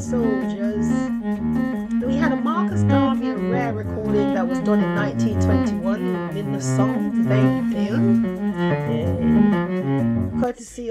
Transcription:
\new Staff \with { instrumentName = "Cello" } { \clef bass \time 4/4 \key ees \dorian \tempo 4 = 93 ees,16 c'16 aes16 bes16 ees,16 c'16 bes16 aes16 ees,16 c'16 aes16 bes16 ees,16 c'16 bes16 aes16 | aes,16 des'16 bes16 c'16 ges16 des16 aes,16 f,16 des,16 des'16 bes16 c'16 aes16 f16 des16 bes,16 | ges,16 c'16 aes16 bes16 ges16 f16 ees16 des16 c16 c'16 aes16 bes16 c16 c'16 bes16 aes16 | bes,16 bes16 ges16 aes16 f16 d16 bes,16 ges,16 ees,16 aes16 f16 ges16 des16 bes,16 ges,16 ees,16 | }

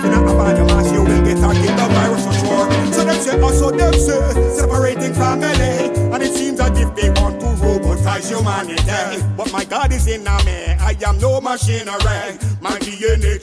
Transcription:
\new Staff \with { instrumentName = "Nylon-string guitar" } { \time 4/4 \key c \major \tempo 4 = 146 << { <f bes d'>4 <f bes d'>4. <f b e'>4. | <g b e'>8 <g b e'>4. <g b e'>8 r8 <g bes e'>8 r8 | <c' fis' bes'>4 <c' fis' bes'>4 r8 <c' fis' bes'>4. | <d' f' gis'>8 <d' f' gis'>4. <d' f' gis'>4 <d' f' gis'>4 |
<g c' d'>8 r8 <g c' d'>4 r8 <g c' d'>4. | <g b e'>8 <g b e'>4. <g b e'>4 <g b e'>8 r8 | <c' f' a'>4 r8 <c' f' a'>4. <c' f' a'>8 r8 | <g b e'>4 <g b e'>8 <g b e'>8 <g b e'>4 r8 <g b e'>8 | } \\ { g,2 d4 r4 | c2 g,4 r4 | d2 a,2 | e2 b,2 |
a,2 e2 | c2 g,2 | d2 a,2 | c2 g,2 | } >> }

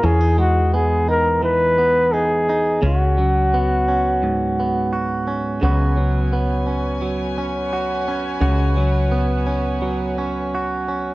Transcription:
<<
  \new Staff \with { instrumentName = "String section" } { \time 4/4 \key cis \mixolydian \tempo 4 = 86 r1 | r1 | <fis' b' cis'' gis''>1~ | <fis' b' cis'' gis''>1 | }
  \new Staff \with { instrumentName = "Flugelhorn" } { \time 4/4 \key cis \mixolydian gis'8 fis'8 gis'8 ais'8 b'4 gis'4 | fis'2. r4 | r1 | r1 | }
  \new Staff \with { instrumentName = "Clean electric guitar" } { \time 4/4 \key cis \mixolydian << { cis'16 dis'8. b8 dis'4 b8 dis'8 dis'8 | cis'4 b8 cis'4 b8 fis'8 cis'8 | <fis b cis' fis'>4 b8 cis'4 cis'8 fis'8 cis'8 | fis'4 b8 cis'4 cis'8 fis'8 cis'8 | } \\ { e8 gis4. e2 | cis8 fis4. gis,2 | cis8 fis4. fis2 | cis8 fis4. fis2 | } >> }
  \new Staff \with { instrumentName = "Fretless electric bass" } { \clef bass \time 4/4 \key cis \mixolydian e,1 | cis,1 | cis,1 | cis,1 | }
>>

